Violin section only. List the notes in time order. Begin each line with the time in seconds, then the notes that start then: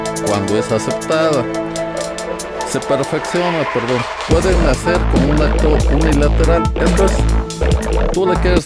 0.06 E5
0.27 D5
0.59 B4
0.91 E5
1.23 C5
1.54 E5
1.76 E5
1.97 D5
2.29 B4
2.61 A5
2.93 E5
3.25 A5
3.46 B5
3.67 C6
3.99 D6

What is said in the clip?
cuando es aceptada. Se perfecciona, perdón. Puede nacer como un acto unilateral. Esto es, tú le quieres